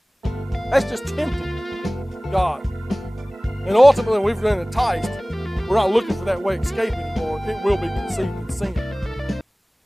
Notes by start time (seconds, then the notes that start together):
0.23 G1 G3 A3 B3 F4 A4, kick, closed hi-hat
0.52 F5, kick, closed hi-hat
0.65 G1
0.78 G3 B3 F4 A4 D5, snare, closed hi-hat, tambourine
0.96 A#4
1.05 E2 G4, closed hi-hat
1.22 F4
1.32 F4, kick, closed hi-hat
1.45 D2
1.58 closed hi-hat
1.71 muted fingered electric bass stroke, snare
1.84 F1 G3 B3 F4 A4, snare, closed hi-hat, tambourine
2.11 closed hi-hat
2.24 D2 B3 F4 A4
2.38 kick, closed hi-hat
2.64 F1, kick, closed hi-hat
2.90 G3 B3 F4 A4, snare, closed hi-hat, tambourine
3.04 G1
3.17 D5, closed hi-hat
3.31 E5
3.44 G1 F5, kick, closed hi-hat
3.70 G3 B3 F4 A4 A5, closed hi-hat
3.84 G1
3.97 G3 B3 F4 A4 G5, snare, closed hi-hat, tambourine
4.23 F1, closed hi-hat
4.48 G1 A3 B3 F4, kick, closed hi-hat
4.76 F5, kick, closed hi-hat
4.90 G1
5.03 G3 B3 F4 A4 D5, snare, closed hi-hat, tambourine
5.20 A#4
5.30 E2 G4, closed hi-hat
5.47 F4
5.57 G4, kick, closed hi-hat
5.70 D2
5.83 closed hi-hat
5.97 muted fingered electric bass stroke
6.09 F1 G3 B3 F4 A4, snare, closed hi-hat, tambourine
6.36 closed hi-hat
6.50 D2
6.63 G4, kick, closed hi-hat
6.80 A#4
6.90 F1 F5, kick, closed hi-hat
7.16 G3 B3 F4 A4 G5, kick, snare, closed hi-hat, tambourine
7.30 G1
7.43 closed hi-hat
7.70 G1, kick, snare
7.95 G3 B3 F4 A4, kick
8.10 G1, snare
8.22 A1 G3 B3 F4 A4, mid tom
8.49 B1, floor tom
8.63 snare
8.74 C2 C3 A#3 D4 E4 A#4, kick, closed hi-hat
8.79 D5
8.92 C5
9.02 A4, kick, closed hi-hat
9.16 C2 D5
9.28 C3 A#3 D4 E4, snare, closed hi-hat, tambourine
9.33 C5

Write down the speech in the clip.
That's just tempting God. And ultimately, when we've been enticed, we're not looking for that way escape anymore. It will be conceived in sin.